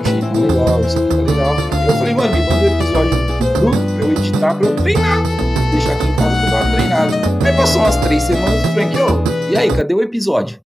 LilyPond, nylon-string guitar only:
\new Staff \with { instrumentName = "Nylon-string guitar" } { \time 4/4 \key e \phrygian \tempo 4 = 98 << { <e c' e'>16 <e c' e'>16 <e c' e'>8 r16 <e c' e'>8. <c' f' a'>16 r16 <c' f' a'>4 <c' f' a'>16 r16 | <b e' gis'>16 <b e' gis'>4 <b e' gis'>8. <f b d'>8 <f b d'>8. r16 <f b d'>16 r16 | <b e' a'>8 r16 <b e' a'>8 <b e' a'>8. <fis a dis'>8 r16 <fis a dis'>8 <fis a dis'>8 <b d' gis'>16~ | <b d' gis'>16 <b d' gis'>8 <b d' gis'>8. <b d' gis'>8 r16 <b d' gis'>8 <b d' gis'>8. <b d' gis'>16 r16 | } \\ { a,4 r4 d4 a,4 | e4 b,4 g,4 d4 | e4 b,4 b,4 fis,4 | e4 b,4 e4 b,4 | } >> }